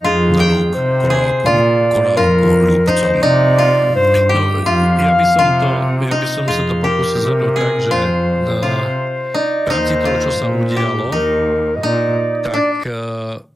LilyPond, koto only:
\new Staff \with { instrumentName = "Koto" } { \time 9/8 \key f \dorian \tempo 4. = 56 f'8 g''4 aes'8 f'4 f'4 ees'8 | ees'8 f'4 g'8 f'4 f'4 ees'8 | f'8 g'4 aes'8 f'4 f'4 ees'8 | ees'8 f'4 g'8 ees'4 ees'4 d'8 | }